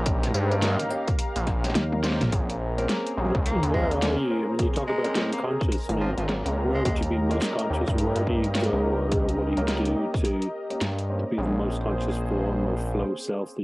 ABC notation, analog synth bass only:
X:1
M:4/4
L:1/16
Q:"Swing 16ths" 1/4=106
K:Bbdor
V:1 name="Analog synth bass" clef=bass
B,,,2 G,,3 z4 B,,,3 z4 | B,,,4 z2 B,,, D,,2 E,,4 z3 | z8 z A,,,2 A,,,2 D,,3 | E,,4 z2 E,, G,,2 G,,4 D,,3- |
D,,3 D,,3 z6 G,,3 z | B,,,12 z4 |]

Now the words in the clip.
and the world around me. And, and where are you? I mean, you talk about being conscious. I mean, where would you be most conscious? Where do you go, or, or what do you do to to be the most conscious form or flow self that